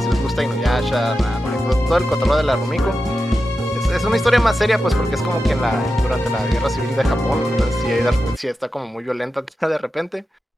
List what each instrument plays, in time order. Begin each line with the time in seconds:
Already playing: clav G3 A#3 C#4 F4, string section A#4 A#5
0.00 muted clean electric guitar stroke
0.12 fingered electric bass A#1, clean electric guitar C#4 G4 A#4, kick, snare
0.26 muted clean electric guitar stroke, closed hi-hat
0.39 fingered electric bass A#2, muted clean electric guitar stroke, open hi-hat
0.52 clean electric guitar C#4 G4 A#4, closed hi-hat
0.65 fingered electric bass A#1, clav G#3 C4 D#4 G#4, clean electric guitar D#4 G#4 C5, string section G#4 G#5, kick, closed hi-hat
0.79 closed hi-hat
0.92 fingered electric bass A#2, clean electric guitar D#4 G#4 C5, closed hi-hat
1.06 clean electric guitar D#4 G#4 C5, closed hi-hat
1.19 fingered electric bass A#1, kick, snare
1.33 muted clean electric guitar stroke, closed hi-hat
1.44 fingered electric bass A#2, clav C4 C#4 F4 G4, clean electric guitar C#4 G4 C5, string section C5 C6, open hi-hat
1.59 fingered electric bass A#2, muted clean electric guitar stroke, closed hi-hat
1.72 fingered electric bass A#1, muted clean electric guitar stroke, kick, closed hi-hat
1.86 clean electric guitar C#4 G4 C5, closed hi-hat
1.99 fingered electric bass A#2, clean electric guitar C#4 G4 C5, closed hi-hat
2.12 fingered electric bass A#2, muted clean electric guitar stroke, closed hi-hat
2.25 fingered electric bass A#1, muted clean electric guitar stroke, kick, snare
2.39 muted clean electric guitar stroke, closed hi-hat
2.52 fingered electric bass A#2, clean electric guitar C#4 G4 C5, open hi-hat
2.65 muted clean electric guitar stroke, closed hi-hat
2.77 fingered electric bass A#1, clav A#3 C#4 F4 F#4, clean electric guitar C#4 G4 A#4, string section C#5 C#6, kick, closed hi-hat
2.86 clav G4
2.92 closed hi-hat
3.05 fingered electric bass A#2, clean electric guitar C#4 G4 A#4, closed hi-hat
3.18 clean electric guitar C#4 G4 A#4, closed hi-hat
3.32 fingered electric bass A#1, muted clean electric guitar stroke, kick, snare
3.45 muted clean electric guitar stroke, closed hi-hat
3.58 fingered electric bass A#2, clean electric guitar C#4 G4 A#4, open hi-hat
3.71 fingered electric bass A#2, muted clean electric guitar stroke, closed hi-hat
3.85 fingered electric bass A#1, muted clean electric guitar stroke, kick, closed hi-hat
3.99 muted clean electric guitar stroke, closed hi-hat
4.12 fingered electric bass A#2, clean electric guitar C#4 G4 A#4, closed hi-hat
4.24 fingered electric bass A#2, muted clean electric guitar stroke, closed hi-hat
4.38 fingered electric bass A#1, clean electric guitar C#4 G4 A#4, kick, snare
4.52 muted clean electric guitar stroke, closed hi-hat
4.65 fingered electric bass A#2, muted clean electric guitar stroke, open hi-hat
4.78 clean electric guitar C#4 G4 A#4, closed hi-hat
4.90 fingered electric bass A#1, tonewheel organ D#3 G#3 C4 F4, clav G#3 C4 D#4 G4, clean electric guitar D#4 G#4 C5, string section C5 C6, kick, closed hi-hat
5.05 closed hi-hat
5.18 fingered electric bass A#2, clean electric guitar D#4 G#4 C5, closed hi-hat
5.31 clean electric guitar D#4 G#4 C5, closed hi-hat
5.45 fingered electric bass A#1, muted clean electric guitar stroke, kick, snare
5.59 muted clean electric guitar stroke, closed hi-hat
5.70 fingered electric bass A#2, tonewheel organ C#3 A#3 G4 C5, clav C4 C#4 F4 G4, clean electric guitar C#4 G4 C5, string section A#4 A#5, open hi-hat
5.85 fingered electric bass A#2, muted clean electric guitar stroke, snare, closed hi-hat
5.98 fingered electric bass A#1, muted clean electric guitar stroke, kick, closed hi-hat
6.11 clean electric guitar C#4 G4 C5, closed hi-hat
6.25 fingered electric bass A#2, clean electric guitar C#4, closed hi-hat
6.38 fingered electric bass A#2, muted clean electric guitar stroke, closed hi-hat
6.52 fingered electric bass A#1, muted clean electric guitar stroke, kick, snare
6.65 muted clean electric guitar stroke, closed hi-hat
6.78 fingered electric bass A#2, clean electric guitar C#4 G4 C5, open hi-hat
6.91 muted clean electric guitar stroke, closed hi-hat
7.04 fingered electric bass A#1, tonewheel organ D#3 A#3 C#4, clav A#3 C#4 F4 G4, clean electric guitar C#4 G4 A#4, string section C5 C6, kick, closed hi-hat
7.19 closed hi-hat
7.32 fingered electric bass A#2, clean electric guitar C#4 G4 A#4, closed hi-hat
7.44 clean electric guitar C#4 G4 A#4, closed hi-hat
7.59 fingered electric bass A#1, kick, snare
7.71 muted clean electric guitar stroke, closed hi-hat
7.84 fingered electric bass A#2, clean electric guitar C#4 G4 A#4, open hi-hat
7.98 fingered electric bass A#2, muted clean electric guitar stroke, snare, closed hi-hat
8.12 fingered electric bass A#1, muted clean electric guitar stroke, kick, closed hi-hat
8.24 muted clean electric guitar stroke, closed hi-hat